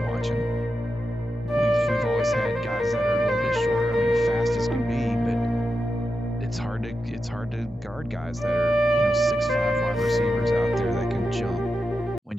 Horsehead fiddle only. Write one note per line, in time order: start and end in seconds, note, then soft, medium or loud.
0.07 0.16 A#4 medium
0.15 0.23 C5 medium
0.21 0.59 A#4 medium
1.50 1.90 D5 medium
1.88 2.06 C5 medium
2.05 2.21 A#4 medium
2.19 2.34 D5 medium
2.33 2.46 C5 medium
2.45 2.56 A#4 medium
2.55 2.64 C5 medium
2.67 2.81 C5 medium
2.80 2.95 A#4 medium
2.93 3.30 D5 medium
3.28 3.57 C5 medium
3.55 3.92 A#4 medium
3.93 4.73 A#4 medium
4.71 4.79 C4 soft
4.77 6.04 A#3 medium
8.40 9.50 D5 medium
9.49 9.96 C5 medium
9.97 10.40 A#4 medium
10.43 10.74 A#4 medium
10.73 10.87 G4 medium
10.86 10.95 F4 medium
10.93 11.03 G4 medium
11.02 11.11 F4 medium
11.10 11.19 G4 medium
11.18 11.26 F4 medium
11.25 11.36 G4 medium
11.35 11.44 F4 soft
11.43 11.51 G4 medium
11.50 11.59 F4 medium
11.57 11.66 G4 medium
11.65 11.75 F4 medium
11.73 11.83 G4 medium
11.82 11.92 F4 medium
11.91 12.00 G4 medium
11.98 12.08 F4 medium
12.06 12.15 G4 medium
12.14 12.18 F4 medium